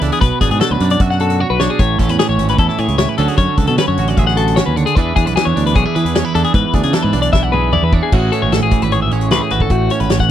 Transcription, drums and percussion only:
0.01 closed hi-hat
0.12 closed hi-hat
0.21 kick, closed hi-hat
0.41 kick, closed hi-hat
0.51 closed hi-hat
0.60 snare, closed hi-hat
0.80 closed hi-hat
0.90 closed hi-hat
1.00 kick, closed hi-hat
1.10 snare
1.20 closed hi-hat
1.30 closed hi-hat
1.40 high tom
1.60 snare
1.79 kick, closed hi-hat
1.99 kick, closed hi-hat
2.09 closed hi-hat
2.19 snare, closed hi-hat
2.39 closed hi-hat
2.48 closed hi-hat
2.58 kick, closed hi-hat
2.68 snare
2.78 closed hi-hat
2.88 closed hi-hat
2.98 snare, closed hi-hat
3.18 closed hi-hat
3.28 closed hi-hat
3.37 kick, closed hi-hat
3.57 kick, closed hi-hat
3.67 closed hi-hat
3.78 snare, closed hi-hat
3.97 closed hi-hat
4.08 closed hi-hat
4.17 kick, closed hi-hat
4.28 snare
4.37 closed hi-hat
4.48 closed hi-hat
4.57 snare, closed hi-hat
4.77 closed hi-hat
4.87 closed hi-hat
4.97 kick, closed hi-hat
5.16 kick, closed hi-hat
5.27 closed hi-hat
5.37 snare, closed hi-hat
5.57 closed hi-hat
5.67 closed hi-hat
5.76 kick, closed hi-hat
5.96 closed hi-hat
6.06 closed hi-hat
6.15 snare, closed hi-hat
6.35 closed hi-hat
6.44 closed hi-hat
6.54 kick, closed hi-hat
6.73 kick, closed hi-hat
6.83 closed hi-hat
6.93 snare, closed hi-hat
7.13 closed hi-hat
7.22 closed hi-hat
7.33 kick, snare
7.53 mid tom
7.73 mid tom
7.93 kick
8.12 kick, crash
8.32 closed hi-hat
8.52 snare, closed hi-hat
8.71 kick, closed hi-hat
8.82 closed hi-hat
8.92 closed hi-hat
9.11 closed hi-hat
9.21 closed hi-hat
9.31 snare, closed hi-hat
9.50 closed hi-hat
9.60 kick
9.70 kick, closed hi-hat
9.90 closed hi-hat
10.00 closed hi-hat
10.10 snare, closed hi-hat
10.20 kick, snare

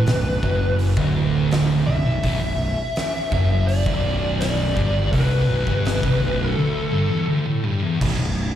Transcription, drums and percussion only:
0.06 snare, open hi-hat
0.43 kick
0.79 open hi-hat
0.97 kick
1.51 snare, open hi-hat
2.24 kick, open hi-hat
2.96 snare, open hi-hat
3.32 kick
3.68 open hi-hat
3.86 kick
4.41 snare, open hi-hat
4.77 kick
5.13 kick, open hi-hat
5.67 kick
5.85 snare, open hi-hat
6.03 kick
8.01 kick, crash

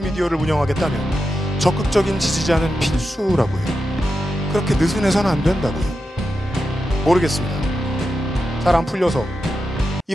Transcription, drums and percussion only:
0.03 kick, crash
0.40 ride
0.76 snare, ride
1.12 kick, snare, crash
1.84 kick, ride
2.05 snare
2.21 snare, ride
2.57 kick, ride
2.93 kick, ride
3.30 ride
3.66 snare, ride
4.02 kick, crash
4.74 kick, ride
5.09 snare, ride
5.46 kick, ride
5.82 kick, crash
6.18 ride
6.54 snare, ride
6.91 kick, crash
7.63 kick, ride
7.83 snare
7.99 snare, ride
8.35 kick, ride
8.71 kick, ride
9.08 ride
9.43 snare, ride
9.79 kick, crash

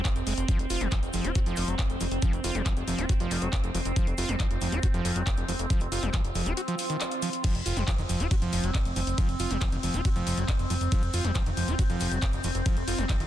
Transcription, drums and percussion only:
0.05 kick, clap, closed hi-hat, cabasa
0.16 closed hi-hat, cabasa
0.27 open hi-hat, cabasa
0.38 closed hi-hat, cabasa
0.48 kick, closed hi-hat, cabasa
0.59 closed hi-hat, cabasa
0.70 open hi-hat, cabasa
0.80 closed hi-hat, cabasa
0.92 kick, clap, closed hi-hat, cabasa
1.03 closed hi-hat, cabasa
1.13 open hi-hat, cabasa
1.24 closed hi-hat, cabasa
1.35 kick, closed hi-hat, cabasa
1.46 closed hi-hat, cabasa
1.56 open hi-hat, cabasa
1.68 closed hi-hat, cabasa
1.79 kick, clap, closed hi-hat, cabasa
1.90 closed hi-hat, cabasa
2.00 open hi-hat, cabasa
2.11 closed hi-hat, cabasa
2.22 kick, closed hi-hat, cabasa
2.33 closed hi-hat, cabasa
2.44 open hi-hat, cabasa
2.55 closed hi-hat, cabasa
2.66 kick, clap, closed hi-hat, cabasa
2.77 closed hi-hat, cabasa
2.88 open hi-hat, cabasa
2.98 closed hi-hat, cabasa
3.09 kick, closed hi-hat, cabasa
3.20 closed hi-hat, cabasa
3.31 open hi-hat, cabasa
3.42 closed hi-hat, cabasa
3.53 kick, clap, closed hi-hat, cabasa
3.64 closed hi-hat, cabasa
3.75 open hi-hat, cabasa
3.85 closed hi-hat, cabasa
3.96 kick, closed hi-hat, cabasa
4.07 closed hi-hat, cabasa
4.18 open hi-hat, cabasa
4.29 closed hi-hat, cabasa
4.39 kick, clap, closed hi-hat, cabasa
4.51 closed hi-hat, cabasa
4.61 open hi-hat, cabasa
4.72 closed hi-hat, cabasa
4.83 kick, closed hi-hat, cabasa
4.94 closed hi-hat, cabasa
5.05 open hi-hat, cabasa
5.16 closed hi-hat, cabasa
5.27 kick, clap, closed hi-hat, cabasa
5.37 closed hi-hat, cabasa
5.48 open hi-hat, cabasa
5.59 closed hi-hat, cabasa
5.70 kick, closed hi-hat, cabasa
5.80 closed hi-hat, cabasa
5.92 open hi-hat, cabasa
6.02 closed hi-hat, cabasa
6.13 kick, clap, closed hi-hat, cabasa
6.25 closed hi-hat, cabasa
6.35 open hi-hat, cabasa
6.46 closed hi-hat, cabasa
6.57 closed hi-hat, cabasa
6.68 closed hi-hat, cabasa
6.79 open hi-hat, cabasa
6.90 closed hi-hat, cabasa
7.01 clap, closed hi-hat, cabasa
7.11 closed hi-hat, cabasa
7.22 open hi-hat, cabasa
7.33 closed hi-hat, cabasa
7.44 kick, closed hi-hat, crash, ride, cabasa
7.55 closed hi-hat, cabasa
7.66 open hi-hat, cabasa
7.77 closed hi-hat, cabasa
7.88 kick, clap, closed hi-hat, ride, cabasa
7.98 closed hi-hat, cabasa
8.09 open hi-hat, cabasa
8.20 closed hi-hat, cabasa
8.31 kick, closed hi-hat, ride, cabasa
8.42 closed hi-hat, cabasa
8.53 open hi-hat, cabasa
8.63 closed hi-hat, cabasa
8.75 kick, clap, closed hi-hat, ride, cabasa
8.85 closed hi-hat, cabasa
8.96 open hi-hat, cabasa
9.07 closed hi-hat, cabasa
9.18 kick, closed hi-hat, ride, cabasa
9.29 closed hi-hat, cabasa
9.39 open hi-hat, cabasa
9.50 closed hi-hat, cabasa
9.61 kick, clap, closed hi-hat, ride, cabasa
9.72 closed hi-hat, cabasa
9.83 open hi-hat, cabasa
9.94 closed hi-hat, cabasa
10.05 kick, closed hi-hat, ride, cabasa
10.16 closed hi-hat, cabasa
10.27 open hi-hat, cabasa
10.37 closed hi-hat, cabasa
10.48 kick, clap, closed hi-hat, ride, cabasa
10.59 closed hi-hat, cabasa
10.70 open hi-hat, cabasa
10.81 closed hi-hat, cabasa
10.92 kick, closed hi-hat, ride, cabasa
11.02 closed hi-hat, cabasa
11.13 open hi-hat, cabasa
11.24 closed hi-hat, cabasa
11.35 kick, clap, closed hi-hat, ride, cabasa
11.46 closed hi-hat, cabasa
11.57 open hi-hat, cabasa
11.68 closed hi-hat, cabasa
11.79 kick, closed hi-hat, ride, cabasa
11.90 closed hi-hat, cabasa
12.00 open hi-hat, cabasa
12.12 closed hi-hat, cabasa
12.22 kick, clap, closed hi-hat, ride, cabasa
12.33 closed hi-hat, cabasa
12.44 open hi-hat, cabasa
12.55 closed hi-hat, cabasa
12.66 kick, closed hi-hat, ride, cabasa
12.77 closed hi-hat, cabasa
12.88 open hi-hat, cabasa
12.98 closed hi-hat, cabasa
13.09 kick, clap, closed hi-hat, ride, cabasa
13.20 closed hi-hat, cabasa

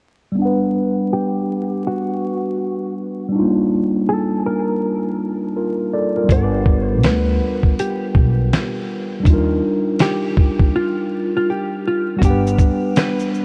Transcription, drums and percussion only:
6.29 kick, closed hi-hat
6.66 kick
7.03 snare, closed hi-hat
7.63 kick
7.79 closed hi-hat
8.15 kick
8.53 snare, closed hi-hat
9.25 kick, closed hi-hat
9.99 snare, closed hi-hat
10.37 kick
10.59 kick
12.22 kick, closed hi-hat, shaker
12.47 shaker
12.58 kick, shaker
12.96 snare, closed hi-hat, shaker
13.20 shaker
13.34 shaker

